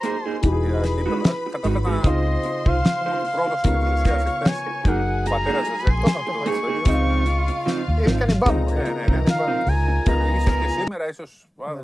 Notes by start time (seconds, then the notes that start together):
Already playing: F#3 D#4 G#4 A#4 C5 A#5 C6
0.03 A#3 D#4 G#4, closed hi-hat
0.26 A#3 D#4 G#4 G#5
0.42 E1 E3 D#4 F#4 G4 B4 B5, muted clean electric guitar stroke, kick, closed hi-hat
0.52 G#4
0.66 muted clean electric guitar stroke
0.84 snare, closed hi-hat
1.06 G#3 D#4 F#4
1.24 muted clean electric guitar stroke, snare, closed hi-hat
1.46 muted clean electric guitar stroke
1.64 G#1 G#3 D#4 F#4, closed hi-hat
1.86 G#3 D#4 F#4
2.02 C#2 C#3 C4 D#4 F4 C5 D#5 C6, kick, closed hi-hat
2.27 muted clean electric guitar stroke
2.43 muted clean electric guitar stroke, closed hi-hat
2.66 C2 D#4 F4 C5 F5, kick
2.85 muted clean electric guitar stroke, snare, closed hi-hat
3.06 D#4 F4 C5
3.24 F5, muted clean electric guitar stroke, open hi-hat
3.46 muted clean electric guitar stroke
3.64 C#2 C#3 B3 D#4 F4 A#4 C#5 C#6, muted clean electric guitar stroke, kick, closed hi-hat
3.87 muted clean electric guitar stroke
4.05 B3 F4 A#4, kick, snare, closed hi-hat
4.27 muted clean electric guitar stroke, closed hi-hat
4.45 G#5, muted clean electric guitar stroke, snare, closed hi-hat
4.67 muted clean electric guitar stroke
4.84 F#1 F#3 A#3 D#4 G#4 A#4 F#5 G#5, kick, closed hi-hat
5.07 muted clean electric guitar stroke
5.26 A#5, muted clean electric guitar stroke, closed hi-hat
5.47 A#3 D#4 G#4
5.65 muted clean electric guitar stroke, closed hi-hat
5.79 B5
5.87 A#1 C6, muted clean electric guitar stroke, kick
6.06 muted clean electric guitar stroke, snare, closed hi-hat
6.27 muted clean electric guitar stroke
6.46 A#3 D#4 G#4 C#6, closed hi-hat
6.67 A#3 D#4 G#4
6.85 C#2 C#3 F3 C4 D#4 F4 D#5 F5, kick, closed hi-hat
6.93 F4
7.26 muted clean electric guitar stroke, closed hi-hat
7.48 muted clean electric guitar stroke, closed hi-hat
7.66 F3 C4 D#4, snare
7.88 D#2, muted clean electric guitar stroke
8.05 G#1 F3 C4 D#4, snare
8.28 muted clean electric guitar stroke, snare
8.45 C#2 C#3 F3 C4 D#4 F4 A#4 D#5 A#5, kick, closed hi-hat
8.54 F4
8.68 muted clean electric guitar stroke, closed hi-hat
8.85 muted clean electric guitar stroke, closed hi-hat
9.08 C2 F3 C4 D#4, kick
9.26 F5, muted clean electric guitar stroke, snare, closed hi-hat
9.48 F3 C4 D#4
9.66 C#2 G#5, muted clean electric guitar stroke, open hi-hat
9.88 muted clean electric guitar stroke
10.06 C#2 C#3 B3 D#4 F4 G#4 A#4 D#5 G#5 A#5, muted clean electric guitar stroke, kick, closed hi-hat
10.28 muted clean electric guitar stroke
10.46 B3 F4 A#4, kick, snare, closed hi-hat
10.68 muted clean electric guitar stroke